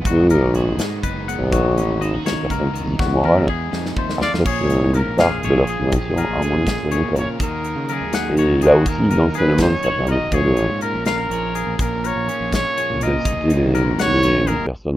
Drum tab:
CC |------------|------------|------------|x-----------|
HH |x-x-x-x-x-x-|x-x-x-x-x-x-|------------|--x-x-x-x-x-|
SD |------o-----|------o-----|o-----oo-ooo|------o-----|
T1 |------------|------------|--o---------|------------|
BD |o-------o---|o-------o---|o---o---o---|o-----------|

CC |------------|------------|------------|------------|
HH |x-x-x-x-x-x-|x-x-x-x-x-x-|x-x-x-x-x-x-|x-x-x-x-x-x-|
SD |------o-----|------o-----|------o-----|------o-----|
T1 |------------|------------|------------|------------|
BD |o-----o-----|o-----------|o-----o-----|o-----------|

CC |------------|------------|
HH |x-x-x-x-x-x-|x-x-x-x-x-x-|
SD |------o-----|------o-----|
T1 |------------|------------|
BD |o-----o-----|o-----------|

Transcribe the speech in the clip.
que euh, ces personnes physiques ou morales acceptent une part de leur subvention en monnaie citoyenne locale. Et là aussi, non seulement ça permettrait de d'inciter les, personnes